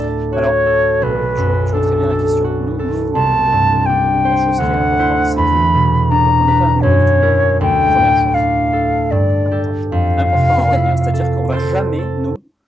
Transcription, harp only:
Already playing: D2 A2 D4
0.00 A4
0.33 F#4
0.66 A4
1.02 B1
1.37 F#2
1.74 D4
2.10 A4
2.44 F#4
2.79 A4
3.15 C2
3.52 G2
3.89 D4
4.25 C5
4.60 D2
4.99 E4 C5
5.38 E2
5.74 B2
6.11 D4
6.48 B4
6.83 F#2
7.22 E4 A#4
7.61 D2
7.98 A2
8.35 D4
8.73 A4
9.12 G2
9.51 G4 A4
9.92 F2
10.34 C3
10.75 E4
11.13 A4
11.53 A4 C5
11.98 A4

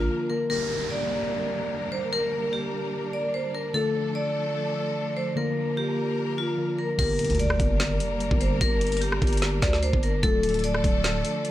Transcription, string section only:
Already playing: F3 A#3 D4 A#4
0.50 G3 A#3 D4 A#4
3.74 F3 A3 A4
5.37 A#3 A#4
6.99 G3 A#3 D4 A#4
10.23 F3 A3 A4

